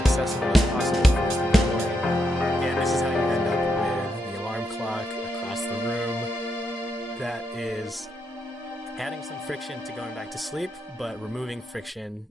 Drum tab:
HH |x-x-x-x-x-x-x-x-|----------------|----------------|----------------|
SD |----o--o----o---|----------------|----------------|----------------|
BD |o---o---o---o---|----------------|----------------|----------------|

HH |----------------|----------------|
SD |----------------|----------------|
BD |----------------|----------------|